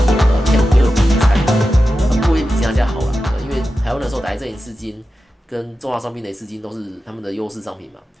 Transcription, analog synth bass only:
0.00 0.12 A1 loud
0.46 0.63 A1 medium
0.97 1.14 A1 loud
1.48 1.65 A2 loud
1.99 2.16 A1 medium
2.50 2.66 A1 medium
3.00 3.17 A1 medium
3.51 3.68 A1 medium
4.02 4.19 A1 medium
4.53 4.70 A1 medium
5.04 5.21 A1 medium
5.55 5.72 A1 medium

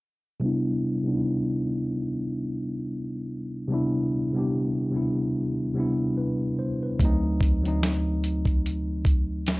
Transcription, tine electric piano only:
0.40 0.80 C3 medium
0.40 0.81 G3 loud
0.40 0.82 B3 medium
0.44 0.83 D4 medium
0.44 0.83 E4 loud
1.03 2.07 C3 medium
1.03 2.08 G3 medium
1.03 2.09 B3 medium
1.08 2.10 D4 medium
1.08 1.13 D#4 medium
1.16 2.14 E4 medium
3.68 4.09 C3 loud
3.68 4.10 G3 medium
3.68 4.10 B3 medium
3.72 4.11 D4 medium
3.72 4.12 E4 loud
4.33 4.73 C3 medium
4.33 4.74 G3 medium
4.33 4.75 B3 medium
4.37 4.75 D4 medium
4.37 4.76 G4 medium
4.91 5.46 C3 medium
4.91 5.47 G3 medium
4.91 5.48 B3 medium
4.95 5.49 D4 medium
4.95 5.49 E4 medium
5.74 6.54 C3 medium
5.74 6.55 G3 medium
5.74 6.56 B3 medium
5.78 6.56 D4 medium
5.78 6.57 E4 medium
6.17 6.56 B4 medium
6.59 6.81 C5 medium
6.83 7.21 B4 medium
6.99 7.39 D2 loud
6.99 7.39 F#3 medium
6.99 7.40 A3 medium
7.03 7.41 C4 medium
7.03 7.42 D#4 loud
7.62 8.66 D2 medium
7.62 8.66 F#3 medium
7.62 8.67 A3 medium
7.66 8.68 C4 medium
7.66 8.68 D#4 medium

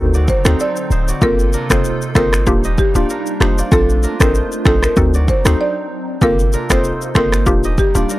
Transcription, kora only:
0.00 0.21 D#4 medium
0.00 0.11 F4 medium
0.00 0.31 A#4 medium
0.00 0.45 C5 medium
0.15 1.09 F#4 medium
0.15 0.53 D5 medium
0.46 0.92 D#4 soft
0.46 0.91 C5 medium
0.60 2.41 C4 medium
0.60 1.29 A4 medium
0.91 1.14 D#4 medium
0.91 1.70 C5 medium
1.08 1.28 F#4 medium
1.08 1.78 D5 medium
1.22 3.16 A#3 medium
1.22 2.64 G4 medium
1.54 1.78 D4 medium
1.54 2.81 A#4 medium
1.71 2.17 D#4 medium
1.71 2.16 C5 medium
2.16 3.02 D#4 medium
2.16 3.35 C5 medium
2.65 4.07 G4 medium
2.65 3.02 D#5 medium
2.96 3.59 F4 medium
2.96 3.48 D5 medium
3.10 3.48 D4 medium
3.10 3.78 A#4 medium
3.41 3.65 D#4 medium
3.41 4.20 C5 medium
3.59 5.11 F4 medium
3.59 4.28 D5 medium
3.72 4.04 D4 medium
3.72 4.10 A4 medium
4.04 4.28 D4 medium
4.04 5.31 A#4 medium
4.21 4.67 D#4 medium
4.21 4.66 C5 medium
4.66 5.21 D#4 medium
4.66 5.45 C5 medium
5.15 6.29 F#4 medium
5.15 5.53 D5 medium
5.46 6.61 D#4 soft
5.46 6.65 C5 medium
6.23 8.16 A#3 medium
6.23 7.64 G4 medium
6.54 6.78 D4 medium
6.54 7.81 A#4 medium
6.71 7.17 D#4 medium
6.71 7.16 C5 medium
7.16 8.02 D#4 medium
7.16 8.19 C5 medium
7.65 8.19 G4 medium
7.65 8.02 D#5 medium
7.96 8.19 F4 medium
7.96 8.19 D5 medium
8.10 8.19 D4 medium
8.10 8.19 A#4 medium

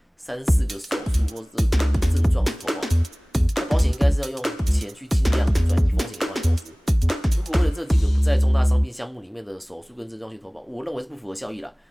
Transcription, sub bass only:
0.48 0.59 C#2 loud
1.14 1.25 C#2 medium
1.72 2.04 C#2 loud
2.02 2.34 E2 loud
2.38 2.45 B1 medium
2.90 3.02 E2 medium
3.35 3.46 E2 loud
3.79 3.90 D2 loud
4.01 4.12 C#2 loud
4.67 4.78 C#2 medium
5.25 5.53 C#2 loud
5.55 5.87 E2 loud
5.92 5.98 B1 medium
6.44 6.55 E2 medium
7.02 7.08 E2 medium
7.54 7.69 C#2 loud
7.90 8.82 C#2 medium

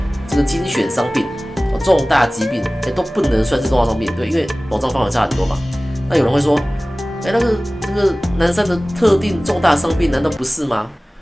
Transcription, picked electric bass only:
0.00 0.24 C2 loud
0.32 0.74 C3 loud
0.74 1.40 G2 medium
1.57 2.24 A#1 loud
2.63 2.96 A#1 loud
3.24 3.57 A#1 loud
3.65 3.98 D2 loud
4.07 4.40 F2 medium
4.49 4.82 C2 loud
4.90 5.23 A#1 loud
5.32 5.65 C2 loud
5.73 6.07 C2 loud
6.15 6.49 G1 medium
6.57 7.09 C2 medium
7.40 7.74 C2 medium
7.82 8.15 C2 medium
8.24 8.90 F1 loud
9.06 9.40 F1 medium
9.48 9.82 F1 medium
9.90 10.37 E1 medium

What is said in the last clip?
这个精选伤病啊，重大疾病，诶，都不能算是重大伤病，对，因为保障范围差很多嘛。那有人会说，诶，那个这个南山的特定重大伤病难道不是吗？